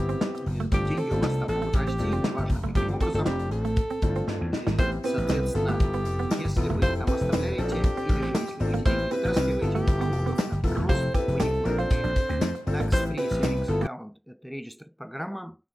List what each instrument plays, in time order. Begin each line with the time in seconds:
Already playing: slap bass G1, grand piano B3 C4 E4 G4, alto saxophone G4
0.09 clean electric guitar C4, closed hi-hat
0.21 clean electric guitar G3, snare, clap
0.35 muted clean electric guitar stroke, closed hi-hat
0.46 slap bass F#1, open hi-hat
0.60 clean electric guitar A3, closed hi-hat
0.72 slap bass G1, clean electric guitar G3, grand piano A3 C4 D4 F4, alto saxophone G4, kick, closed hi-hat
0.85 muted clean electric guitar stroke, closed hi-hat
0.97 clean electric guitar C4, alto saxophone A4, closed hi-hat
1.11 slap bass G1, grand piano A3 C4 D4 F4, closed hi-hat
1.23 slap bass C2, clean electric guitar C4, snare, clap
1.36 closed hi-hat
1.48 slap bass A1, alto saxophone A4, muted clean electric guitar stroke, closed hi-hat
1.62 clean electric guitar A3, closed hi-hat
1.73 slap bass A1, alto saxophone G4, kick, closed hi-hat
1.87 clean electric guitar C4, closed hi-hat
1.98 slap bass F1, grand piano A3 C4 D4 F4, muted clean electric guitar stroke, closed hi-hat
2.12 clean electric guitar C4, closed hi-hat
2.24 clean electric guitar G3, snare, clap
2.38 slap bass G1, muted clean electric guitar stroke, closed hi-hat
2.49 slap bass F1, kick, open hi-hat
2.63 slap bass F#1, clean electric guitar A3, closed hi-hat
2.75 slap bass G1, clean electric guitar G3, grand piano A3 C4 D4 F4, alto saxophone G4, kick, closed hi-hat
2.88 muted clean electric guitar stroke, closed hi-hat
3.00 clean electric guitar C4, alto saxophone A4, kick, closed hi-hat
3.14 slap bass G1, grand piano A3 C4 D4 F4, alto saxophone A4, closed hi-hat
3.26 slap bass F1, clean electric guitar C4, alto saxophone G4, snare, clap
3.39 closed hi-hat
3.51 slap bass A1, alto saxophone A4, muted clean electric guitar stroke, closed hi-hat
3.65 clean electric guitar A3, closed hi-hat
3.76 kick, closed hi-hat
3.90 clean electric guitar C4, closed hi-hat
4.02 slap bass G1, grand piano A3 C4 D4 E4, muted clean electric guitar stroke, kick, closed hi-hat
4.09 grand piano F4
4.16 clean electric guitar C4, closed hi-hat
4.27 slap bass G2, clean electric guitar A3, snare
4.41 slap bass E2, muted clean electric guitar stroke
4.53 snare
4.67 slap bass G#1, clean electric guitar G3, snare
4.78 slap bass A1, clean electric guitar A3, grand piano B3 C4 E4 G4, alto saxophone C5, kick, closed hi-hat, tambourine
4.92 muted clean electric guitar stroke, closed hi-hat
5.04 grand piano B3 C4 E4 G4, clean electric guitar C4, alto saxophone B4, closed hi-hat, tambourine
5.18 slap bass A1, closed hi-hat
5.29 slap bass C2, clean electric guitar C4, snare, clap, tambourine
5.43 closed hi-hat
5.54 slap bass G1, grand piano B3 E4 F4 A4, alto saxophone A4, muted clean electric guitar stroke, closed hi-hat, tambourine
5.68 clean electric guitar A3, alto saxophone G4, closed hi-hat
5.80 slap bass G1, kick, closed hi-hat
5.93 clean electric guitar B3, closed hi-hat
6.05 slap bass F1, muted clean electric guitar stroke, closed hi-hat, tambourine
6.19 clean electric guitar B3, closed hi-hat
6.31 clean electric guitar G3, snare, clap, tambourine
6.45 slap bass G1, muted clean electric guitar stroke, closed hi-hat
6.56 slap bass D#1, grand piano B3 E4 F4 A4, kick, open hi-hat, tambourine
6.70 slap bass E1, clean electric guitar A3, closed hi-hat
6.81 slap bass F1, grand piano C4 E4 G4 A4, clean electric guitar F4, alto saxophone C5, kick, closed hi-hat, tambourine
6.95 muted clean electric guitar stroke, closed hi-hat
7.07 grand piano C4 E4 G4 A4, clean electric guitar C4, alto saxophone B4, kick, closed hi-hat, tambourine
7.21 slap bass F1, closed hi-hat
7.32 slap bass E1, clean electric guitar C4, snare, clap, tambourine
7.46 closed hi-hat
7.58 slap bass A#1, grand piano C4 C#4 F4 A4, alto saxophone A4, muted clean electric guitar stroke, closed hi-hat, tambourine
7.64 grand piano D4
7.72 clean electric guitar A#3, alto saxophone G4, closed hi-hat
7.84 kick, closed hi-hat, tambourine
7.97 clean electric guitar C4, closed hi-hat
8.09 slap bass A1, muted clean electric guitar stroke, kick, closed hi-hat, tambourine
8.22 clean electric guitar C4, closed hi-hat
8.35 clean electric guitar A3, snare, clap, tambourine
8.48 muted clean electric guitar stroke, closed hi-hat
8.60 slap bass G#1, grand piano C4 D4 F4 A4, open hi-hat, tambourine
8.74 clean electric guitar A#3, closed hi-hat
8.85 slap bass A1, clean electric guitar A3, grand piano C4 E4 G4 B4, alto saxophone C5, kick, closed hi-hat, tambourine
8.99 muted clean electric guitar stroke, closed hi-hat
9.11 clean electric guitar C4, grand piano C4 E4 G4 B4, alto saxophone B4, closed hi-hat, tambourine
9.25 slap bass A1, closed hi-hat
9.36 slap bass C2, clean electric guitar C4, snare, clap, tambourine
9.50 closed hi-hat
9.62 slap bass G1, grand piano B3 E4 F4 A4, alto saxophone A4, muted clean electric guitar stroke, closed hi-hat, tambourine
9.75 clean electric guitar A3, alto saxophone G4, closed hi-hat
9.87 slap bass G1, kick, closed hi-hat, tambourine
10.01 clean electric guitar B3, closed hi-hat
10.12 slap bass F1, muted clean electric guitar stroke, closed hi-hat, tambourine
10.26 clean electric guitar B3, closed hi-hat
10.38 clean electric guitar G3, snare, clap, tambourine
10.52 slap bass G1, muted clean electric guitar stroke, closed hi-hat
10.63 slap bass D#1, grand piano B3 E4 F4 A4, kick, open hi-hat, tambourine
10.77 slap bass E1, clean electric guitar A3, closed hi-hat
10.89 slap bass F1, grand piano C4 E4 G4 A4, clean electric guitar F4, alto saxophone C5, kick, closed hi-hat, tambourine
11.02 muted clean electric guitar stroke, closed hi-hat
11.14 grand piano C4 E4 G4 A4, clean electric guitar G4, alto saxophone B4, kick, closed hi-hat, tambourine
11.28 slap bass F1, closed hi-hat
11.40 slap bass C2, clean electric guitar G4, alto saxophone A4, snare, clap, tambourine
11.54 closed hi-hat
11.65 slap bass A#1, grand piano C4 D4 F4 A4, alto saxophone A#4, muted clean electric guitar stroke, closed hi-hat, tambourine
11.78 clean electric guitar F4, alto saxophone C5, closed hi-hat
11.90 slap bass A#2, kick, closed hi-hat, tambourine
12.04 slap bass A#1, clean electric guitar D4, closed hi-hat
12.16 muted clean electric guitar stroke, kick, closed hi-hat, tambourine
12.29 slap bass D2, clean electric guitar C4, closed hi-hat
12.41 slap bass F2, clean electric guitar A3, snare, clap, tambourine
12.55 muted clean electric guitar stroke, closed hi-hat
12.67 slap bass G1, grand piano C4 D4 F4 A4, open hi-hat, tambourine
12.80 slap bass G#1, clean electric guitar A#3, closed hi-hat
12.92 slap bass A1, clean electric guitar A3, grand piano C4 E4 G4 B4, alto saxophone C5, kick, closed hi-hat, tambourine
13.06 muted clean electric guitar stroke, closed hi-hat
13.18 clean electric guitar C4, grand piano C4 E4 G4 B4, alto saxophone B4, closed hi-hat, tambourine
13.31 slap bass A1, closed hi-hat
13.43 slap bass C2, clean electric guitar C4, snare, clap, tambourine
13.56 closed hi-hat
13.68 slap bass G1, grand piano B3 E4 F4 A4, alto saxophone A4, muted clean electric guitar stroke, closed hi-hat
13.82 clean electric guitar A3, alto saxophone G4, closed hi-hat